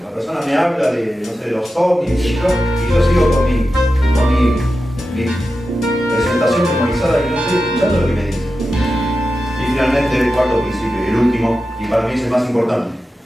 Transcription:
0.41 closed hi-hat
0.83 closed hi-hat
1.24 closed hi-hat
1.65 closed hi-hat
2.07 A#1 A#3 C4 D4 F4 A4 C5, open hi-hat
2.35 D4 A#4 C5 A5
2.48 A1 A#3 D4 A4 A#4 C5, closed hi-hat
2.76 open hi-hat
2.89 F1 A#3 D4 A4 C5, open hi-hat
3.04 snare
3.17 C4 D4 F4 A4, snare
3.31 A#3 D4 A4 C5, closed hi-hat
3.72 C2 C4 D#4 A#4 C5 D5, open hi-hat
4.01 A#3 D4 D#4 G4 A#4
4.15 C4 D#4 A#4 C5 D5 A#5, closed hi-hat
4.43 A3 C#4 D#4 F4
4.56 B1 B3 D#4 A4 C#5, open hi-hat
4.97 F2 B3 D#4 A4 C#5, closed hi-hat
5.26 D4 A#4 C5 A#5, open hi-hat
5.39 A#1 A#3 D4 A4 C5, open hi-hat
5.67 A#3 C4 D4 F4
5.81 A#3 D4 A4 A#4 C5, closed hi-hat
6.09 open hi-hat
6.22 F2 A#3 D4 A4 C5, open hi-hat
6.51 D5
6.65 A#3 D4 A4 A#4 C5 A5, closed hi-hat
6.83 A4
6.92 A1 A#4, open hi-hat
7.05 A#1 A#3 D4 A4 C5, open hi-hat
7.34 D4 A#4 C5 A5
7.48 A#3 D4 A4 C5, closed hi-hat
7.75 A3 C4 D4 F4, open hi-hat
7.89 F1 A#3 D4 A4 C5, open hi-hat
8.32 A#3 D4 A4 C5, closed hi-hat
8.59 A#2 A3 C4 D4 F4, open hi-hat
8.67 A#2 F3
8.72 A#1 A3 C4 D4 C5 A5, kick, crash
8.79 D4 A4 C5
9.01 cymbal swell

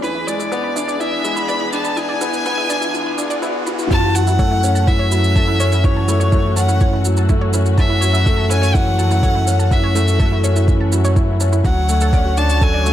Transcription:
Already playing: riser
0.02 E2 E3 D4 G#4 B4 B5, shaker
0.15 E4
0.27 G#3 D5, shaker
0.40 E4, shaker
0.52 B3, shaker
0.64 B5
0.76 D4 E4, shaker
0.88 D5, shaker
1.00 E3 E4 E5, shaker
1.24 G#3 B5, shaker
1.37 E4 B5, shaker
1.48 B3 D5, shaker
1.60 E4
1.72 D4 A5, shaker
1.85 B5, shaker
1.97 E3 E4 G#5, shaker
2.09 D5
2.21 B3 E4, shaker
2.33 shaker
2.46 B3 B5, shaker
2.58 E4
2.70 D4 D5, shaker
2.81 E4, shaker
2.94 E3, shaker
3.06 B5
3.18 D4 E4, shaker
3.30 D5, shaker
3.42 B3 E4, shaker
3.66 E3 B5, shaker
3.79 E4, shaker
3.90 F#2 E3 A3 E4 F#4 A5, kick, shaker
4.14 F#3 F#5 A5, shaker
4.27 E4, shaker
4.39 A3 C#5, kick, shaker
4.51 E4
4.63 C#4, shaker
4.75 A5, shaker
4.87 E3 E4 E5, kick, shaker
4.99 C#5
5.12 F#3 E4, shaker
5.24 shaker
5.36 A3 A5, kick, shaker
5.47 E4
5.60 C#4 C#5, shaker
5.72 E4, shaker
5.84 E3 C#5, kick, shaker
5.96 A5
6.08 A3 E4, shaker
6.20 C#5, shaker
6.32 A3 E4, kick, shaker
6.56 C#4 F#5 A5, shaker
6.68 E4, shaker
6.81 E3 C#5, kick, shaker
6.93 E4
7.05 F#3, shaker
7.17 A5, shaker
7.29 A3 E4, kick, shaker
7.41 C#5
7.53 C#4 E4, shaker
7.66 shaker
7.78 E3 E5 A5, kick, shaker
7.89 E4
8.01 F#3 C#5, shaker
8.13 E4, shaker
8.26 A3, kick, shaker
8.37 A5
8.50 C#4 E4 G#5, shaker
8.62 C#5, shaker
8.74 E3 E4 F#5, kick, shaker
8.99 F#3 A5, shaker
9.11 E4, shaker
9.23 A3 C#5, kick, shaker
9.35 E4
9.47 C#4, shaker
9.59 A5, shaker
9.71 E3 E4 E5, kick, shaker
9.84 C#5
9.95 A3 E4, shaker
10.08 shaker
10.20 A3 A5, kick, shaker
10.32 E4
10.44 C#4 C#5, shaker
10.56 E4, shaker
10.68 E3, kick, shaker
10.81 A5
10.92 F#3 E4, shaker
11.05 C#5, shaker
11.16 E4, kick, shaker
11.40 C#4 A5, shaker
11.52 E4, shaker
11.64 D2 D3 F#3 F#4 C#5 F#5, kick, shaker
11.89 A3 C#6, shaker
12.01 A4, shaker
12.13 C#4 D5, kick, shaker
12.25 F#4
12.37 D4 A5, shaker
12.49 C#6, shaker
12.61 F#3 A4 G#5, kick, shaker
12.74 D5
12.85 A3 F#4, shaker

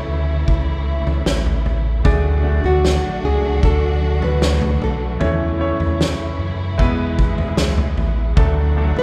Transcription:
Already playing: C#3 E3 A3 C#4 E4 A4 C#5
0.08 D2
0.47 C#2, kick
1.07 floor tom
1.26 A1, snare
1.46 floor tom
1.66 A1, floor tom
2.04 D2 A2 F#3 A3 D4 F#4 G#4 D5, kick, floor tom
2.43 A3 D4 F#4
2.64 D2 F#4, floor tom
2.85 snare
3.23 C#2 G#4
3.63 D2 A4, kick
4.22 B4, floor tom
4.42 snare
4.62 floor tom
4.80 B1 A4, floor tom
5.19 E2 C#3 E3 A3 C#4 E4 C#5, floor tom
5.24 E4
5.59 A3 C#4 E4 C#5
5.80 E2, floor tom
6.01 snare
6.38 F#2
6.78 E2 B2 G#3 B3 E4 B4, kick
7.19 kick
7.38 floor tom
7.57 C#2, snare
7.78 floor tom
7.97 A1, floor tom
8.36 D2 A2 F#3 A3 D4 F#4 A4, kick, floor tom
8.76 F3 A3 D4 A4
8.82 F#3
8.96 D2 C#5, floor tom

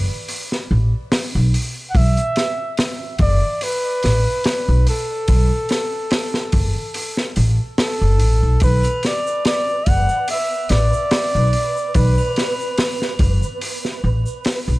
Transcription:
0.29 open hi-hat
0.52 snare
0.71 A1
1.12 snare, open hi-hat
1.35 B1
1.54 open hi-hat
1.90 F#5
1.95 B1 E5, kick, open hi-hat
2.17 closed hi-hat
2.36 snare, open hi-hat
2.77 snare, open hi-hat
3.19 F#1 D5, kick, open hi-hat
3.61 B4, open hi-hat
4.03 A1, snare, open hi-hat
4.44 snare, open hi-hat
4.68 B1
4.87 A4, open hi-hat
5.28 B1, kick, open hi-hat
5.69 snare, open hi-hat
6.11 snare, open hi-hat
6.34 snare
6.52 F#1, kick, open hi-hat
6.94 open hi-hat
7.17 snare
7.36 A1, open hi-hat
7.78 A4, snare, open hi-hat
8.01 F#1
8.19 A1, open hi-hat
8.43 B1
8.60 B1 B4, kick, open hi-hat, shaker
8.83 closed hi-hat, triangle, shaker
9.03 D5, snare, open hi-hat
9.27 shaker
9.45 D5, snare, open hi-hat, shaker
9.68 shaker
9.86 F#1 F#5, kick, open hi-hat
10.09 shaker
10.28 E5, open hi-hat, shaker
10.51 shaker
10.69 A1 D5, snare, open hi-hat
10.93 shaker
11.11 snare, open hi-hat, shaker
11.34 B1, shaker
11.53 open hi-hat
11.77 shaker
11.94 B1 B4, kick, open hi-hat, shaker
12.18 triangle, shaker
12.36 B4, snare, open hi-hat
12.59 shaker
12.78 snare, open hi-hat, shaker
13.01 snare, shaker
13.19 F#1, kick, open hi-hat
13.43 shaker
13.61 open hi-hat, shaker
13.84 snare, shaker
14.04 A1
14.26 shaker
14.45 snare, open hi-hat, shaker
14.68 B1, shaker

